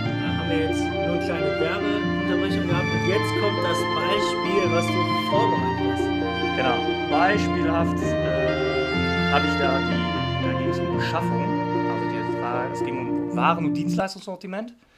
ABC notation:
X:1
M:3/4
L:1/16
Q:1/4=67
K:Bb
V:1 name="Violin"
g6 f2 d4 | d'2 c'6 d'2 c'2 | b2 g6 f2 z2 | e2 f6 d2 c2 |
B8 z4 |]
V:2 name="Cello"
D4 G4 F2 G2 | A8 F4 | G4 F2 E2 F4 | G4 A2 B2 F4 |
D8- D2 z2 |]
V:3 name="Grand piano"
B,,, F,, D F d F d F D F,, D F,, | A,,, A,, E F c F c F E A,, E A,, | B,,, F,, D F B F B F D F,, D F,, | E,, E, E G F,, F, D F F,, C, C F |
B,, F, D F B F B F D F, D F, |]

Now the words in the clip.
Da haben wir jetzt nur eine kleine Werbeunterbrechung gehabt und jetzt kommt das Beispiel, was du vorbereitet hast. Genau, beispielhaft ähm, habe ich da die, da ging es um Beschaffung. Also die, es, war, es ging um Waren- und Dienstleistungssortiment,